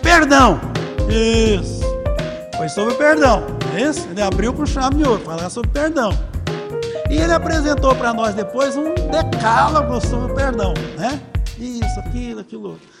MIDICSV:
0, 0, Header, 1, 5, 480
1, 0, Start_track
1, 0, Key_signature, -4, "major"
1, 0, Tempo, 714286
1, 984, Time_signature, 4, 2, 24, 8
1, 8284, End_track
2, 0, Start_track
2, 0, Title_t, "Upright piano"
2, 0, Program_c, 0, 0
2, 0, Note_on_c, 0, 55, 60
2, 0, Note_on_c, 0, 58, 60
2, 0, Note_on_c, 0, 60, 55
2, 0, Note_on_c, 0, 63, 74
2, 479, Note_off_c, 0, 60, 0
2, 485, Note_off_c, 0, 63, 0
2, 503, Note_on_c, 0, 68, 56
2, 506, Note_on_c, 0, 60, 52
2, 653, Note_off_c, 0, 68, 0
2, 655, Note_off_c, 0, 60, 0
2, 661, Note_on_c, 0, 72, 69
2, 666, Note_on_c, 0, 63, 57
2, 739, Note_off_c, 0, 72, 0
2, 742, Note_off_c, 0, 63, 0
2, 743, Note_on_c, 0, 70, 66
2, 893, Note_off_c, 0, 70, 0
2, 904, Note_on_c, 0, 68, 56
2, 907, Note_on_c, 0, 60, 48
2, 945, Note_off_c, 0, 55, 0
2, 952, Note_off_c, 0, 58, 0
2, 981, Note_off_c, 0, 60, 0
2, 983, Note_on_c, 0, 53, 48
2, 986, Note_on_c, 0, 58, 45
2, 991, Note_on_c, 0, 60, 58
2, 1131, Note_off_c, 0, 68, 0
2, 1226, Note_on_c, 0, 72, 93
2, 1381, Note_on_c, 0, 74, 91
2, 1387, Note_off_c, 0, 72, 0
2, 1458, Note_off_c, 0, 74, 0
2, 1461, Note_on_c, 0, 75, 86
2, 1705, Note_on_c, 0, 77, 94
2, 1710, Note_off_c, 0, 75, 0
2, 1851, Note_off_c, 0, 77, 0
2, 1862, Note_on_c, 0, 73, 91
2, 1944, Note_on_c, 0, 72, 97
2, 1947, Note_off_c, 0, 73, 0
2, 2090, Note_off_c, 0, 72, 0
2, 2098, Note_on_c, 0, 70, 82
2, 2176, Note_off_c, 0, 70, 0
2, 2181, Note_on_c, 0, 68, 84
2, 2426, Note_on_c, 0, 67, 81
2, 2429, Note_off_c, 0, 68, 0
2, 2648, Note_off_c, 0, 67, 0
2, 2664, Note_on_c, 0, 65, 72
2, 2699, Note_off_c, 0, 65, 0
2, 2825, Note_on_c, 0, 66, 73
2, 2876, Note_off_c, 0, 53, 0
2, 2878, Note_off_c, 0, 58, 0
2, 2880, Note_off_c, 0, 60, 0
2, 2896, Note_on_c, 0, 53, 50
2, 2900, Note_on_c, 0, 56, 49
2, 2904, Note_on_c, 0, 61, 63
2, 2906, Note_on_c, 0, 67, 76
2, 2908, Note_off_c, 0, 66, 0
2, 2959, Note_off_c, 0, 67, 0
2, 3593, Note_off_c, 0, 53, 0
2, 3595, Note_off_c, 0, 56, 0
2, 3597, Note_off_c, 0, 61, 0
2, 4356, Note_on_c, 0, 68, 74
2, 4515, Note_off_c, 0, 68, 0
2, 4515, Note_on_c, 0, 70, 80
2, 4670, Note_on_c, 0, 75, 76
2, 4674, Note_off_c, 0, 70, 0
2, 4821, Note_on_c, 0, 51, 57
2, 4824, Note_on_c, 0, 53, 50
2, 4827, Note_on_c, 0, 60, 60
2, 4832, Note_off_c, 0, 75, 0
2, 4832, Note_on_c, 0, 73, 85
2, 4987, Note_on_c, 0, 77, 78
2, 4992, Note_off_c, 0, 73, 0
2, 5145, Note_on_c, 0, 72, 83
2, 5150, Note_off_c, 0, 77, 0
2, 5309, Note_off_c, 0, 72, 0
2, 5309, Note_on_c, 0, 75, 79
2, 5469, Note_on_c, 0, 77, 78
2, 5471, Note_off_c, 0, 75, 0
2, 5615, Note_off_c, 0, 77, 0
2, 5631, Note_on_c, 0, 74, 74
2, 5791, Note_on_c, 0, 73, 86
2, 5792, Note_off_c, 0, 74, 0
2, 5951, Note_on_c, 0, 75, 85
2, 5952, Note_off_c, 0, 73, 0
2, 6014, Note_off_c, 0, 51, 0
2, 6018, Note_off_c, 0, 53, 0
2, 6020, Note_off_c, 0, 60, 0
2, 6025, Note_on_c, 0, 51, 48
2, 6028, Note_on_c, 0, 53, 46
2, 6030, Note_on_c, 0, 60, 52
2, 6109, Note_on_c, 0, 79, 78
2, 6112, Note_off_c, 0, 75, 0
2, 6240, Note_off_c, 0, 51, 0
2, 6242, Note_off_c, 0, 53, 0
2, 6243, Note_off_c, 0, 60, 0
2, 6261, Note_on_c, 0, 53, 51
2, 6265, Note_on_c, 0, 57, 49
2, 6269, Note_on_c, 0, 59, 63
2, 6271, Note_off_c, 0, 79, 0
2, 6272, Note_on_c, 0, 77, 84
2, 6307, Note_off_c, 0, 77, 0
2, 6426, Note_on_c, 0, 76, 78
2, 6589, Note_on_c, 0, 74, 85
2, 6590, Note_off_c, 0, 76, 0
2, 6718, Note_off_c, 0, 53, 0
2, 6720, Note_off_c, 0, 57, 0
2, 6723, Note_off_c, 0, 59, 0
2, 6735, Note_off_c, 0, 74, 0
2, 6744, Note_on_c, 0, 53, 51
2, 6747, Note_on_c, 0, 56, 48
2, 6751, Note_on_c, 0, 58, 61
2, 6752, Note_on_c, 0, 73, 81
2, 6909, Note_on_c, 0, 72, 82
2, 6913, Note_off_c, 0, 73, 0
2, 7069, Note_on_c, 0, 70, 78
2, 7071, Note_off_c, 0, 72, 0
2, 7437, Note_off_c, 0, 53, 0
2, 7439, Note_off_c, 0, 56, 0
2, 7440, Note_off_c, 0, 58, 0
2, 7760, Note_off_c, 0, 70, 0
2, 7944, Note_on_c, 0, 78, 88
2, 8284, Note_off_c, 0, 78, 0
2, 8284, End_track
3, 0, Start_track
3, 0, Title_t, "Tenor saxophone"
3, 0, Program_c, 1, 66
3, 0, Note_on_c, 1, 60, 101
3, 273, Note_off_c, 1, 60, 0
3, 8284, End_track
4, 0, Start_track
4, 0, Title_t, "Upright bass"
4, 0, Program_c, 2, 32
4, 420, Note_on_c, 2, 34, 84
4, 497, Note_off_c, 2, 34, 0
4, 901, Note_on_c, 2, 33, 80
4, 977, Note_off_c, 2, 33, 0
4, 984, Note_on_c, 2, 32, 94
4, 1204, Note_off_c, 2, 32, 0
4, 2342, Note_on_c, 2, 34, 91
4, 2417, Note_off_c, 2, 34, 0
4, 2822, Note_on_c, 2, 40, 81
4, 2897, Note_off_c, 2, 40, 0
4, 2903, Note_on_c, 2, 39, 93
4, 3124, Note_off_c, 2, 39, 0
4, 4264, Note_on_c, 2, 41, 85
4, 4338, Note_off_c, 2, 41, 0
4, 4740, Note_on_c, 2, 42, 81
4, 4816, Note_off_c, 2, 42, 0
4, 4825, Note_on_c, 2, 41, 103
4, 5045, Note_off_c, 2, 41, 0
4, 6182, Note_on_c, 2, 44, 88
4, 6258, Note_off_c, 2, 44, 0
4, 6264, Note_on_c, 2, 37, 98
4, 6634, Note_off_c, 2, 37, 0
4, 6662, Note_on_c, 2, 31, 81
4, 6738, Note_off_c, 2, 31, 0
4, 6742, Note_on_c, 2, 30, 101
4, 6964, Note_off_c, 2, 30, 0
4, 7943, Note_on_c, 2, 32, 84
4, 8088, Note_off_c, 2, 32, 0
4, 8100, Note_on_c, 2, 29, 81
4, 8176, Note_off_c, 2, 29, 0
4, 8284, End_track
5, 0, Start_track
5, 0, Title_t, "Drums"
5, 23, Note_on_c, 9, 36, 84
5, 24, Note_on_c, 9, 63, 42
5, 24, Note_on_c, 9, 82, 63
5, 26, Note_on_c, 9, 42, 77
5, 90, Note_off_c, 9, 36, 0
5, 91, Note_off_c, 9, 63, 0
5, 91, Note_off_c, 9, 82, 0
5, 93, Note_off_c, 9, 42, 0
5, 180, Note_on_c, 9, 82, 54
5, 248, Note_off_c, 9, 82, 0
5, 265, Note_on_c, 9, 36, 91
5, 266, Note_on_c, 9, 82, 49
5, 271, Note_on_c, 9, 42, 72
5, 332, Note_off_c, 9, 36, 0
5, 333, Note_off_c, 9, 82, 0
5, 338, Note_off_c, 9, 42, 0
5, 421, Note_on_c, 9, 63, 67
5, 421, Note_on_c, 9, 82, 48
5, 489, Note_off_c, 9, 63, 0
5, 489, Note_off_c, 9, 82, 0
5, 505, Note_on_c, 9, 64, 59
5, 505, Note_on_c, 9, 82, 63
5, 506, Note_on_c, 9, 42, 79
5, 508, Note_on_c, 9, 38, 118
5, 572, Note_off_c, 9, 64, 0
5, 572, Note_off_c, 9, 82, 0
5, 573, Note_off_c, 9, 42, 0
5, 575, Note_off_c, 9, 38, 0
5, 660, Note_on_c, 9, 63, 62
5, 660, Note_on_c, 9, 82, 45
5, 661, Note_on_c, 9, 36, 99
5, 670, Note_on_c, 9, 42, 54
5, 727, Note_off_c, 9, 63, 0
5, 727, Note_off_c, 9, 82, 0
5, 728, Note_off_c, 9, 36, 0
5, 737, Note_off_c, 9, 42, 0
5, 738, Note_on_c, 9, 36, 88
5, 743, Note_on_c, 9, 64, 59
5, 743, Note_on_c, 9, 82, 44
5, 744, Note_on_c, 9, 42, 66
5, 805, Note_off_c, 9, 36, 0
5, 810, Note_off_c, 9, 64, 0
5, 810, Note_off_c, 9, 82, 0
5, 812, Note_off_c, 9, 42, 0
5, 899, Note_on_c, 9, 82, 49
5, 900, Note_on_c, 9, 36, 97
5, 966, Note_off_c, 9, 82, 0
5, 967, Note_off_c, 9, 36, 0
5, 979, Note_on_c, 9, 82, 61
5, 982, Note_on_c, 9, 42, 97
5, 983, Note_on_c, 9, 36, 102
5, 1046, Note_off_c, 9, 82, 0
5, 1049, Note_off_c, 9, 42, 0
5, 1050, Note_off_c, 9, 36, 0
5, 1137, Note_on_c, 9, 82, 42
5, 1205, Note_off_c, 9, 82, 0
5, 1219, Note_on_c, 9, 36, 80
5, 1220, Note_on_c, 9, 82, 43
5, 1223, Note_on_c, 9, 42, 71
5, 1287, Note_off_c, 9, 36, 0
5, 1287, Note_off_c, 9, 82, 0
5, 1290, Note_off_c, 9, 42, 0
5, 1382, Note_on_c, 9, 82, 41
5, 1384, Note_on_c, 9, 36, 99
5, 1450, Note_off_c, 9, 82, 0
5, 1452, Note_off_c, 9, 36, 0
5, 1455, Note_on_c, 9, 82, 64
5, 1470, Note_on_c, 9, 42, 90
5, 1472, Note_on_c, 9, 38, 105
5, 1522, Note_off_c, 9, 82, 0
5, 1537, Note_off_c, 9, 42, 0
5, 1539, Note_off_c, 9, 38, 0
5, 1617, Note_on_c, 9, 82, 40
5, 1684, Note_off_c, 9, 82, 0
5, 1698, Note_on_c, 9, 42, 64
5, 1701, Note_on_c, 9, 64, 61
5, 1701, Note_on_c, 9, 82, 44
5, 1765, Note_off_c, 9, 42, 0
5, 1768, Note_off_c, 9, 64, 0
5, 1768, Note_off_c, 9, 82, 0
5, 1857, Note_on_c, 9, 82, 42
5, 1924, Note_off_c, 9, 82, 0
5, 1939, Note_on_c, 9, 82, 59
5, 1949, Note_on_c, 9, 42, 80
5, 2006, Note_off_c, 9, 82, 0
5, 2016, Note_off_c, 9, 42, 0
5, 2101, Note_on_c, 9, 82, 52
5, 2168, Note_off_c, 9, 82, 0
5, 2182, Note_on_c, 9, 82, 46
5, 2185, Note_on_c, 9, 36, 91
5, 2190, Note_on_c, 9, 42, 72
5, 2249, Note_off_c, 9, 82, 0
5, 2252, Note_off_c, 9, 36, 0
5, 2257, Note_off_c, 9, 42, 0
5, 2340, Note_on_c, 9, 63, 65
5, 2340, Note_on_c, 9, 82, 41
5, 2407, Note_off_c, 9, 63, 0
5, 2407, Note_off_c, 9, 82, 0
5, 2423, Note_on_c, 9, 82, 60
5, 2427, Note_on_c, 9, 42, 80
5, 2428, Note_on_c, 9, 38, 119
5, 2490, Note_off_c, 9, 82, 0
5, 2494, Note_off_c, 9, 42, 0
5, 2495, Note_off_c, 9, 38, 0
5, 2580, Note_on_c, 9, 63, 57
5, 2580, Note_on_c, 9, 82, 41
5, 2647, Note_off_c, 9, 63, 0
5, 2647, Note_off_c, 9, 82, 0
5, 2663, Note_on_c, 9, 64, 60
5, 2663, Note_on_c, 9, 82, 38
5, 2665, Note_on_c, 9, 42, 64
5, 2730, Note_off_c, 9, 64, 0
5, 2730, Note_off_c, 9, 82, 0
5, 2732, Note_off_c, 9, 42, 0
5, 2824, Note_on_c, 9, 82, 41
5, 2891, Note_off_c, 9, 82, 0
5, 2902, Note_on_c, 9, 42, 97
5, 2903, Note_on_c, 9, 36, 109
5, 2907, Note_on_c, 9, 82, 59
5, 2969, Note_off_c, 9, 42, 0
5, 2970, Note_off_c, 9, 36, 0
5, 2974, Note_off_c, 9, 82, 0
5, 3063, Note_on_c, 9, 82, 43
5, 3130, Note_off_c, 9, 82, 0
5, 3140, Note_on_c, 9, 36, 82
5, 3144, Note_on_c, 9, 42, 71
5, 3145, Note_on_c, 9, 82, 45
5, 3207, Note_off_c, 9, 36, 0
5, 3211, Note_off_c, 9, 42, 0
5, 3212, Note_off_c, 9, 82, 0
5, 3305, Note_on_c, 9, 36, 94
5, 3307, Note_on_c, 9, 82, 43
5, 3372, Note_off_c, 9, 36, 0
5, 3374, Note_off_c, 9, 82, 0
5, 3386, Note_on_c, 9, 82, 63
5, 3389, Note_on_c, 9, 42, 77
5, 3392, Note_on_c, 9, 38, 96
5, 3453, Note_off_c, 9, 82, 0
5, 3457, Note_off_c, 9, 42, 0
5, 3459, Note_off_c, 9, 38, 0
5, 3545, Note_on_c, 9, 82, 37
5, 3612, Note_off_c, 9, 82, 0
5, 3616, Note_on_c, 9, 42, 63
5, 3626, Note_on_c, 9, 64, 63
5, 3626, Note_on_c, 9, 82, 44
5, 3683, Note_off_c, 9, 42, 0
5, 3693, Note_off_c, 9, 64, 0
5, 3693, Note_off_c, 9, 82, 0
5, 3782, Note_on_c, 9, 82, 41
5, 3789, Note_on_c, 9, 36, 95
5, 3849, Note_off_c, 9, 82, 0
5, 3856, Note_off_c, 9, 36, 0
5, 3861, Note_on_c, 9, 82, 61
5, 3868, Note_on_c, 9, 42, 73
5, 3929, Note_off_c, 9, 82, 0
5, 3935, Note_off_c, 9, 42, 0
5, 4017, Note_on_c, 9, 82, 50
5, 4085, Note_off_c, 9, 82, 0
5, 4099, Note_on_c, 9, 82, 48
5, 4106, Note_on_c, 9, 36, 91
5, 4112, Note_on_c, 9, 42, 71
5, 4166, Note_off_c, 9, 82, 0
5, 4173, Note_off_c, 9, 36, 0
5, 4180, Note_off_c, 9, 42, 0
5, 4258, Note_on_c, 9, 63, 61
5, 4258, Note_on_c, 9, 82, 46
5, 4325, Note_off_c, 9, 63, 0
5, 4325, Note_off_c, 9, 82, 0
5, 4344, Note_on_c, 9, 82, 60
5, 4347, Note_on_c, 9, 42, 80
5, 4349, Note_on_c, 9, 38, 120
5, 4411, Note_off_c, 9, 82, 0
5, 4414, Note_off_c, 9, 42, 0
5, 4416, Note_off_c, 9, 38, 0
5, 4501, Note_on_c, 9, 63, 60
5, 4501, Note_on_c, 9, 82, 41
5, 4569, Note_off_c, 9, 63, 0
5, 4569, Note_off_c, 9, 82, 0
5, 4586, Note_on_c, 9, 64, 58
5, 4586, Note_on_c, 9, 82, 42
5, 4587, Note_on_c, 9, 42, 68
5, 4653, Note_off_c, 9, 64, 0
5, 4653, Note_off_c, 9, 82, 0
5, 4654, Note_off_c, 9, 42, 0
5, 4741, Note_on_c, 9, 36, 93
5, 4747, Note_on_c, 9, 82, 47
5, 4808, Note_off_c, 9, 36, 0
5, 4815, Note_off_c, 9, 82, 0
5, 4822, Note_on_c, 9, 42, 94
5, 4824, Note_on_c, 9, 36, 109
5, 4829, Note_on_c, 9, 82, 59
5, 4890, Note_off_c, 9, 42, 0
5, 4892, Note_off_c, 9, 36, 0
5, 4897, Note_off_c, 9, 82, 0
5, 4987, Note_on_c, 9, 82, 43
5, 5054, Note_off_c, 9, 82, 0
5, 5061, Note_on_c, 9, 36, 86
5, 5065, Note_on_c, 9, 42, 66
5, 5067, Note_on_c, 9, 82, 47
5, 5128, Note_off_c, 9, 36, 0
5, 5132, Note_off_c, 9, 42, 0
5, 5135, Note_off_c, 9, 82, 0
5, 5226, Note_on_c, 9, 36, 102
5, 5228, Note_on_c, 9, 82, 43
5, 5293, Note_off_c, 9, 36, 0
5, 5295, Note_off_c, 9, 82, 0
5, 5301, Note_on_c, 9, 82, 69
5, 5311, Note_on_c, 9, 42, 83
5, 5313, Note_on_c, 9, 38, 99
5, 5369, Note_off_c, 9, 82, 0
5, 5378, Note_off_c, 9, 42, 0
5, 5381, Note_off_c, 9, 38, 0
5, 5466, Note_on_c, 9, 82, 39
5, 5533, Note_off_c, 9, 82, 0
5, 5538, Note_on_c, 9, 42, 66
5, 5551, Note_on_c, 9, 64, 63
5, 5551, Note_on_c, 9, 82, 42
5, 5606, Note_off_c, 9, 42, 0
5, 5618, Note_off_c, 9, 64, 0
5, 5618, Note_off_c, 9, 82, 0
5, 5706, Note_on_c, 9, 82, 43
5, 5773, Note_off_c, 9, 82, 0
5, 5787, Note_on_c, 9, 42, 77
5, 5788, Note_on_c, 9, 82, 60
5, 5854, Note_off_c, 9, 42, 0
5, 5856, Note_off_c, 9, 82, 0
5, 5945, Note_on_c, 9, 82, 54
5, 6012, Note_off_c, 9, 82, 0
5, 6025, Note_on_c, 9, 36, 87
5, 6026, Note_on_c, 9, 82, 52
5, 6029, Note_on_c, 9, 42, 69
5, 6092, Note_off_c, 9, 36, 0
5, 6093, Note_off_c, 9, 82, 0
5, 6097, Note_off_c, 9, 42, 0
5, 6184, Note_on_c, 9, 63, 61
5, 6184, Note_on_c, 9, 82, 45
5, 6251, Note_off_c, 9, 63, 0
5, 6251, Note_off_c, 9, 82, 0
5, 6267, Note_on_c, 9, 42, 77
5, 6268, Note_on_c, 9, 38, 120
5, 6269, Note_on_c, 9, 82, 60
5, 6334, Note_off_c, 9, 42, 0
5, 6335, Note_off_c, 9, 38, 0
5, 6336, Note_off_c, 9, 82, 0
5, 6426, Note_on_c, 9, 63, 64
5, 6426, Note_on_c, 9, 82, 42
5, 6494, Note_off_c, 9, 63, 0
5, 6494, Note_off_c, 9, 82, 0
5, 6504, Note_on_c, 9, 42, 64
5, 6511, Note_on_c, 9, 64, 56
5, 6511, Note_on_c, 9, 82, 44
5, 6572, Note_off_c, 9, 42, 0
5, 6578, Note_off_c, 9, 64, 0
5, 6578, Note_off_c, 9, 82, 0
5, 6670, Note_on_c, 9, 82, 46
5, 6737, Note_off_c, 9, 82, 0
5, 6743, Note_on_c, 9, 36, 103
5, 6743, Note_on_c, 9, 42, 99
5, 6751, Note_on_c, 9, 82, 59
5, 6810, Note_off_c, 9, 42, 0
5, 6811, Note_off_c, 9, 36, 0
5, 6818, Note_off_c, 9, 82, 0
5, 6912, Note_on_c, 9, 82, 44
5, 6979, Note_off_c, 9, 82, 0
5, 6979, Note_on_c, 9, 36, 82
5, 6984, Note_on_c, 9, 42, 75
5, 6989, Note_on_c, 9, 82, 41
5, 7047, Note_off_c, 9, 36, 0
5, 7051, Note_off_c, 9, 42, 0
5, 7056, Note_off_c, 9, 82, 0
5, 7144, Note_on_c, 9, 36, 97
5, 7151, Note_on_c, 9, 82, 45
5, 7212, Note_off_c, 9, 36, 0
5, 7218, Note_off_c, 9, 82, 0
5, 7228, Note_on_c, 9, 42, 80
5, 7228, Note_on_c, 9, 82, 70
5, 7230, Note_on_c, 9, 38, 105
5, 7295, Note_off_c, 9, 42, 0
5, 7295, Note_off_c, 9, 82, 0
5, 7298, Note_off_c, 9, 38, 0
5, 7391, Note_on_c, 9, 82, 40
5, 7454, Note_on_c, 9, 42, 67
5, 7458, Note_off_c, 9, 82, 0
5, 7469, Note_on_c, 9, 63, 42
5, 7469, Note_on_c, 9, 64, 61
5, 7469, Note_on_c, 9, 82, 44
5, 7521, Note_off_c, 9, 42, 0
5, 7536, Note_off_c, 9, 63, 0
5, 7536, Note_off_c, 9, 64, 0
5, 7536, Note_off_c, 9, 82, 0
5, 7626, Note_on_c, 9, 36, 94
5, 7627, Note_on_c, 9, 82, 43
5, 7693, Note_off_c, 9, 36, 0
5, 7694, Note_off_c, 9, 82, 0
5, 7704, Note_on_c, 9, 42, 73
5, 7706, Note_on_c, 9, 82, 63
5, 7771, Note_off_c, 9, 42, 0
5, 7774, Note_off_c, 9, 82, 0
5, 7865, Note_on_c, 9, 82, 54
5, 7932, Note_off_c, 9, 82, 0
5, 7943, Note_on_c, 9, 36, 90
5, 7947, Note_on_c, 9, 42, 70
5, 7948, Note_on_c, 9, 82, 48
5, 8010, Note_off_c, 9, 36, 0
5, 8014, Note_off_c, 9, 42, 0
5, 8016, Note_off_c, 9, 82, 0
5, 8102, Note_on_c, 9, 63, 62
5, 8102, Note_on_c, 9, 82, 43
5, 8169, Note_off_c, 9, 63, 0
5, 8169, Note_off_c, 9, 82, 0
5, 8284, End_track
0, 0, End_of_file